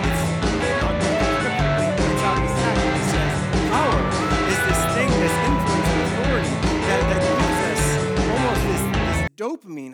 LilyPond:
<<
  \new Staff \with { instrumentName = "Analog synth lead" } { \time 4/4 \key d \major \tempo 4 = 155 r4. b'16 cis''16 d''8. e''8. fis''8 | e''8. d''16 c''2~ c''8 r8 | r4. b'16 cis''16 d''8. e''8. fis''8 | e''8. cis''16 b'2~ b'8 r8 |
r4. a'16 b'16 cis''4 a'4~ | a'2. r4 | }
  \new Staff \with { instrumentName = "Distorted electric guitar" } { \clef bass \time 4/4 \key d \major e8 a8 b8 e'8 b8 e'8 cis''8 a'8 | d8 fis8 d8 c8 c8 g8 d'8 c'8 | d8 fis8 d8 fis8 d8 fis8 e'8 e8 | e8 g8 e8 g8 e8 g8 e'8 b8 |
e8 a8 b8 e'8 b8 e'8 cis''8 a'8 | d8 fis8 d8 c8 c8 g8 a8 a'8 | }
  \new Staff \with { instrumentName = "Overdriven electric guitar" } { \clef bass \time 4/4 \key d \major <e a cis'>8 <e a>8 <e a>8 <e a cis'>8 <e a>8 <e a>8 <e a cis'>8 <e a>8 | <d fis a>8 <d fis>8 <d fis>8 <c g c'>8 <c g>8 <c g>8 <c g c'>8 <c g>8 | <d fis a>8 <d fis>8 <d fis>8 <d fis a>8 <d fis>8 <d fis>8 <d fis a>8 <e g b>8 | <e g b>8 <e g>8 <e g>8 <e g b>8 <e g>8 <e g>8 <e g b>8 <e g>8 |
<e a cis'>8 <e a>8 <e a>8 <e a cis'>8 <e a>8 <e a>8 <e a cis'>8 <e a>8 | <d fis a>8 <d fis>8 <d fis>8 <c g c'>8 <c g>8 <c g>8 <a, e a>8 <a, e>8 | }
  \new Staff \with { instrumentName = "Picked electric bass" } { \clef bass \time 4/4 \key d \major e,4 e,4 e,4 a,,8 r8 | d,8 r8 cis,8 c,4. c,8 d,8 | d,4 d,4 d,4 d,16 r16 e,8~ | e,4 e,4 e,4 e,4 |
e,4 e,4 e,4 e,8 r8 | d,8 r8 cis,8 c,4. a,,4 | }
  \new DrumStaff \with { instrumentName = "Drums" } \drummode { \time 4/4 bd8 hh8 <bd sn>8 hh8 bd8 <hh sn>8 <bd sn>8 hh8 | bd8 hh8 <bd sn>8 hh8 bd8 <hh sn>8 <bd sn>8 hh16 sn16 | bd8 hh8 <bd sn>8 hh8 bd8 <hh sn>8 <bd sn>8 hh8 | bd8 hh8 <bd sn>8 hh8 bd8 <hh sn>8 <bd sn>8 hh8 |
bd8 hh8 <bd sn>8 hh8 bd8 <hh sn>8 <bd sn>8 hh8 | bd8 hh8 <bd sn>8 hh8 <bd sn>4 <bd toml>8 tomfh8 | }
>>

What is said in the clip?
it's, he's not going from scripture, but he points out this fact and he says, power is this thing, this influence and authority that, that gives us almost this, this dopamine